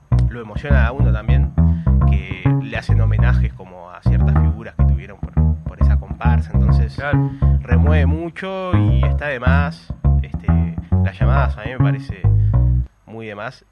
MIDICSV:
0, 0, Header, 1, 3, 480
1, 0, Start_track
1, 0, Tempo, 583658
1, 1660, Time_signature, 4, 2, 24, 8
1, 10583, End_track
2, 0, Start_track
2, 0, Title_t, "Picked electric bass"
2, 0, Program_c, 0, 34
2, 99, Note_on_c, 0, 35, 98
2, 203, Note_off_c, 0, 35, 0
2, 580, Note_on_c, 0, 37, 92
2, 683, Note_off_c, 0, 37, 0
2, 818, Note_on_c, 0, 35, 88
2, 922, Note_off_c, 0, 35, 0
2, 1057, Note_on_c, 0, 37, 89
2, 1162, Note_off_c, 0, 37, 0
2, 1298, Note_on_c, 0, 40, 85
2, 1402, Note_off_c, 0, 40, 0
2, 1536, Note_on_c, 0, 36, 87
2, 1641, Note_off_c, 0, 36, 0
2, 1655, Note_on_c, 0, 37, 105
2, 1761, Note_off_c, 0, 37, 0
2, 2018, Note_on_c, 0, 49, 101
2, 2122, Note_off_c, 0, 49, 0
2, 2377, Note_on_c, 0, 32, 89
2, 2585, Note_off_c, 0, 32, 0
2, 2621, Note_on_c, 0, 35, 91
2, 2827, Note_off_c, 0, 35, 0
2, 3338, Note_on_c, 0, 35, 87
2, 3442, Note_off_c, 0, 35, 0
2, 3457, Note_on_c, 0, 38, 77
2, 3562, Note_off_c, 0, 38, 0
2, 3580, Note_on_c, 0, 39, 96
2, 3683, Note_off_c, 0, 39, 0
2, 3940, Note_on_c, 0, 37, 91
2, 4044, Note_off_c, 0, 37, 0
2, 4415, Note_on_c, 0, 39, 84
2, 4521, Note_off_c, 0, 39, 0
2, 4777, Note_on_c, 0, 37, 96
2, 4882, Note_off_c, 0, 37, 0
2, 5140, Note_on_c, 0, 39, 75
2, 5244, Note_off_c, 0, 39, 0
2, 5381, Note_on_c, 0, 36, 82
2, 5484, Note_off_c, 0, 36, 0
2, 5499, Note_on_c, 0, 37, 99
2, 5603, Note_off_c, 0, 37, 0
2, 5865, Note_on_c, 0, 49, 94
2, 5967, Note_off_c, 0, 49, 0
2, 6103, Note_on_c, 0, 37, 93
2, 6206, Note_off_c, 0, 37, 0
2, 6345, Note_on_c, 0, 40, 88
2, 6447, Note_off_c, 0, 40, 0
2, 6466, Note_on_c, 0, 40, 92
2, 6670, Note_off_c, 0, 40, 0
2, 7183, Note_on_c, 0, 44, 96
2, 7286, Note_off_c, 0, 44, 0
2, 7303, Note_on_c, 0, 36, 76
2, 7422, Note_off_c, 0, 36, 0
2, 7422, Note_on_c, 0, 37, 107
2, 7525, Note_off_c, 0, 37, 0
2, 7785, Note_on_c, 0, 40, 93
2, 7887, Note_off_c, 0, 40, 0
2, 8262, Note_on_c, 0, 37, 88
2, 8365, Note_off_c, 0, 37, 0
2, 8623, Note_on_c, 0, 40, 96
2, 8726, Note_off_c, 0, 40, 0
2, 8983, Note_on_c, 0, 42, 81
2, 9086, Note_off_c, 0, 42, 0
2, 9222, Note_on_c, 0, 36, 92
2, 9345, Note_off_c, 0, 36, 0
2, 9345, Note_on_c, 0, 37, 106
2, 9447, Note_off_c, 0, 37, 0
2, 9706, Note_on_c, 0, 49, 91
2, 9808, Note_off_c, 0, 49, 0
2, 10070, Note_on_c, 0, 32, 85
2, 10274, Note_off_c, 0, 32, 0
2, 10311, Note_on_c, 0, 35, 95
2, 10515, Note_off_c, 0, 35, 0
2, 10583, End_track
3, 0, Start_track
3, 0, Title_t, "Muted picked electric bass strokes"
3, 460, Note_on_c, 9, 29, 46
3, 543, Note_off_c, 9, 29, 0
3, 1180, Note_on_c, 9, 29, 47
3, 1262, Note_off_c, 9, 29, 0
3, 1900, Note_on_c, 9, 29, 45
3, 1983, Note_off_c, 9, 29, 0
3, 2261, Note_on_c, 9, 29, 49
3, 2343, Note_off_c, 9, 29, 0
3, 4301, Note_on_c, 9, 29, 43
3, 4383, Note_off_c, 9, 29, 0
3, 4658, Note_on_c, 9, 29, 51
3, 4740, Note_off_c, 9, 29, 0
3, 5022, Note_on_c, 9, 29, 46
3, 5104, Note_off_c, 9, 29, 0
3, 5743, Note_on_c, 9, 29, 45
3, 5825, Note_off_c, 9, 29, 0
3, 8142, Note_on_c, 9, 29, 47
3, 8224, Note_off_c, 9, 29, 0
3, 8505, Note_on_c, 9, 29, 51
3, 8587, Note_off_c, 9, 29, 0
3, 8865, Note_on_c, 9, 29, 50
3, 8948, Note_off_c, 9, 29, 0
3, 9587, Note_on_c, 9, 29, 41
3, 9669, Note_off_c, 9, 29, 0
3, 9948, Note_on_c, 9, 29, 50
3, 10031, Note_off_c, 9, 29, 0
3, 10583, End_track
0, 0, End_of_file